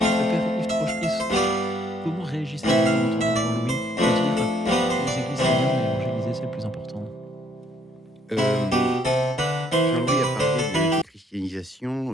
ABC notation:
X:1
M:4/4
L:1/16
Q:1/4=89
K:C
V:1 name="Harpsichord"
f4 e f e c d4 z4 | e f2 e d2 c2 B2 A2 B c d2 | c12- c2 z2 | E2 G2 A2 B2 c2 d B c A B G |]
V:2 name="Harpsichord" clef=bass
[F,,A,CF]8 [G,,G,B,F]8 | [A,,E,CE]8 [F,,F,A,D]4 [G,,F,G,B,]4 | [C,E,G,C]16 | C,2 B,,2 C,2 D,2 E,2 C,2 D,2 E,2 |]